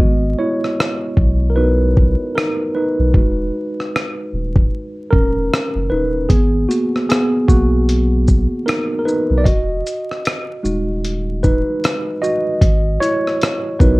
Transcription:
Already playing: D#5
0.00 G#1 G#3 B3 F#4
0.38 E4 C#5
0.64 cross-stick
0.80 cross-stick
1.17 B1, kick
1.50 A#4
1.56 B3 D#4 F#4 A#4 B4
1.97 kick
2.35 D#4 A#4, cross-stick
2.75 D#4 B4
2.99 B1
3.14 E1 G#3 D#4 F#4, kick
3.80 cross-stick
3.96 cross-stick
4.33 D#1
4.56 kick
5.11 D#1 C#4 A#4, kick
5.36 E1
5.53 cross-stick
5.75 F#1
5.90 D#1 D#4 B4
6.29 G#1 B3 G#4, kick, closed hi-hat
6.69 A#3 B3 F#4, closed hi-hat, shaker
6.96 cross-stick
7.09 B3 G#4, cross-stick, closed hi-hat
7.48 B1 A#3 F#4, kick, shaker
7.89 closed hi-hat
8.28 kick, shaker
8.66 D#4 A#4, cross-stick, closed hi-hat
8.99 A#4
9.05 D#4 B4, shaker
9.30 B1
9.38 D5
9.44 E1 F#4 D#5, kick, closed hi-hat
9.87 closed hi-hat, shaker
10.11 cross-stick
10.25 cross-stick, closed hi-hat
10.63 D#1 G#3 D#4 F#4, shaker
11.04 closed hi-hat
11.43 D#4 B4, kick, shaker
11.84 cross-stick, closed hi-hat
12.22 F#4 D#5, shaker
12.61 G#1, kick, closed hi-hat
13.00 E4 C#5, closed hi-hat, shaker
13.27 cross-stick
13.41 cross-stick, closed hi-hat
13.79 B1 B3 D#4 F#4 A#4 B4, kick, shaker

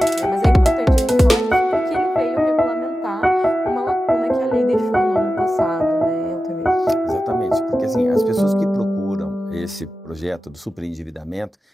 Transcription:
0.01 E4 E5, closed hi-hat
0.07 closed hi-hat
0.12 closed hi-hat
0.18 closed hi-hat
0.23 G4 G5
0.44 F#4 F#5, kick
0.55 kick
0.66 E4 E5, closed hi-hat
0.87 C4 C5, kick
0.98 closed hi-hat
1.09 B3 B4, closed hi-hat
1.19 kick, closed hi-hat
1.30 A3 A4, snare, closed hi-hat
1.51 F#4 F#5
1.73 E4 E5
1.94 F#4 F#5
2.16 E4 E5
2.37 D#4 D#5
2.59 E4 E5
3.23 F#4 F#5
3.44 E4 E5
3.66 G4 G5
3.87 F#4 F#5
4.09 E4 E5
4.30 C4 C5
4.51 B3 B4
4.73 A3 A4
4.94 F#4 F#5
5.16 E4 E5
5.37 F#4 F#5
5.59 E4 E5
5.80 D#4 D#5
6.01 E4 E5
6.66 F#4 F#5
6.87 E4 E5
7.09 G4 G5
7.30 F#4 F#5
7.51 E4 E5
7.73 C4 C5
7.95 B3 B4
8.16 A3 A4
8.37 G3

